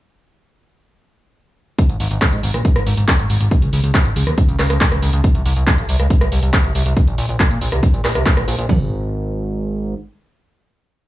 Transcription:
1.79 kick, closed hi-hat
1.89 analog synth bass G#1, closed hi-hat
2.00 analog synth bass G#1, open hi-hat
2.11 analog synth bass G#1, closed hi-hat
2.22 kick, clap, closed hi-hat
2.33 analog synth bass G#2, closed hi-hat
2.43 analog synth bass G#1, open hi-hat
2.54 analog synth bass A#1, cross-stick, closed hi-hat
2.65 kick, closed hi-hat
2.76 analog synth bass G#1, cross-stick, closed hi-hat
2.87 analog synth bass G#1, open hi-hat
2.97 analog synth bass G#1, closed hi-hat
3.08 kick, clap, closed hi-hat
3.19 analog synth bass G#1, closed hi-hat
3.30 analog synth bass G#1, open hi-hat
3.41 analog synth bass G#1, closed hi-hat
3.51 kick, closed hi-hat
3.62 analog synth bass C#2, closed hi-hat
3.73 analog synth bass C#2, open hi-hat
3.84 analog synth bass C#2, closed hi-hat
3.95 kick, clap, closed hi-hat
4.05 analog synth bass G#1, closed hi-hat
4.16 analog synth bass C#2, open hi-hat
4.27 analog synth bass D#2, cross-stick, closed hi-hat
4.38 kick, closed hi-hat
4.49 analog synth bass C#2, closed hi-hat
4.59 analog synth bass C#2, cross-stick, clap, open hi-hat
4.70 analog synth bass C#2, cross-stick, closed hi-hat
4.81 kick, clap, closed hi-hat
4.92 analog synth bass C#2, cross-stick, closed hi-hat
5.02 analog synth bass C#2, open hi-hat
5.13 analog synth bass C#2, closed hi-hat
5.24 kick, closed hi-hat
5.35 analog synth bass C2, closed hi-hat
5.46 analog synth bass C2, open hi-hat
5.56 analog synth bass C2, closed hi-hat
5.67 kick, clap, closed hi-hat
5.78 analog synth bass G1, closed hi-hat
5.89 analog synth bass C2, open hi-hat
6.00 analog synth bass C#2, cross-stick, closed hi-hat
6.10 kick, closed hi-hat
6.21 analog synth bass C2, cross-stick, closed hi-hat
6.32 analog synth bass C2, open hi-hat
6.43 analog synth bass C2, closed hi-hat
6.53 kick, clap, closed hi-hat
6.64 analog synth bass C2, closed hi-hat
6.75 analog synth bass C2, open hi-hat
6.86 analog synth bass C2, closed hi-hat
6.97 kick, closed hi-hat
7.07 analog synth bass A#1, closed hi-hat
7.18 analog synth bass A#1, open hi-hat
7.29 analog synth bass A#1, closed hi-hat
7.40 kick, clap, closed hi-hat
7.51 analog synth bass A#2, closed hi-hat
7.61 analog synth bass A#1, open hi-hat
7.72 analog synth bass C2, cross-stick, closed hi-hat
7.83 kick, closed hi-hat
7.94 analog synth bass A#1, closed hi-hat
8.05 analog synth bass A#1, cross-stick, clap, open hi-hat
8.15 analog synth bass C2, cross-stick, closed hi-hat
8.26 kick, clap, closed hi-hat
8.37 analog synth bass A#1, cross-stick, closed hi-hat
8.48 analog synth bass A#1, open hi-hat
8.58 analog synth bass A#1, closed hi-hat
8.69 analog synth bass G#1, kick, floor tom, open hi-hat

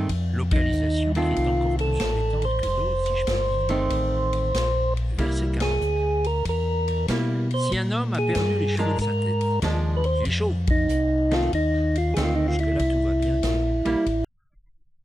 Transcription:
0.09 tonewheel organ F2, kick, ride
0.51 tonewheel organ D#4, kick, ride
0.72 tonewheel organ D#2, hi-hat pedal
1.15 hollow-body jazz guitar D#3 A3 C4, tonewheel organ F4, ride
1.36 tonewheel organ C2, kick, ride
1.79 tonewheel organ A4, ride
2.00 tonewheel organ A1, kick, snare, hi-hat pedal, ride
2.42 tonewheel organ C5, ride
2.63 tonewheel organ F1, kick, ride
3.06 ride
3.27 tonewheel organ G1, kick, snare, hi-hat pedal, ride
3.69 hollow-body jazz guitar D#3 A3 C4, ride
3.90 tonewheel organ A1, kick, ride
4.33 ride
4.54 tonewheel organ A#1, kick, snare, hi-hat pedal, ride
4.97 ride
5.18 tonewheel organ C2, hollow-body jazz guitar G3 A#3 E4, kick, ride
5.60 tonewheel organ G#4, snare, ride
5.81 tonewheel organ D2, hi-hat pedal
6.24 tonewheel organ A#4, ride
6.45 tonewheel organ E2 A#4, kick, ride
6.88 ride
7.08 tonewheel organ B2, hollow-body jazz guitar G3 A#3 E4, kick, snare, hi-hat pedal, ride
7.51 tonewheel organ C5, ride
7.72 tonewheel organ A#2, kick, ride
8.14 ride
8.18 tonewheel organ G#4
8.35 tonewheel organ G2, kick, snare, hi-hat pedal, ride
8.77 hollow-body jazz guitar F3 G#3 D4, tonewheel organ A#4, ride
8.98 tonewheel organ G#2 A#4, kick, ride
9.41 ride
9.62 tonewheel organ D#2, hollow-body jazz guitar F3 G#3 D4, kick, snare, hi-hat pedal, ride
9.97 tonewheel organ B4
10.04 tonewheel organ C5, ride
10.25 tonewheel organ F2, kick, ride
10.67 tonewheel organ D#4, kick, ride
10.88 tonewheel organ C2, hi-hat pedal
11.31 hollow-body jazz guitar D#3 A3 C4, tonewheel organ F4, snare, ride
11.53 tonewheel organ D#2 D#4, kick, ride
11.95 tonewheel organ F4, ride
12.14 tonewheel organ D2 G#4, hollow-body jazz guitar D#3 A3, kick, snare, hi-hat pedal, ride
12.18 hollow-body jazz guitar C4
12.24 tonewheel organ F4
12.35 tonewheel organ D#4
12.48 tonewheel organ F4
12.59 tonewheel organ E4, ride
12.79 tonewheel organ C2, kick, ride
13.22 ride
13.43 tonewheel organ A#1, kick, snare, hi-hat pedal, ride
13.85 tonewheel organ A#1, hollow-body jazz guitar G3 A#3 E4, ride
14.06 tonewheel organ A1, kick, ride

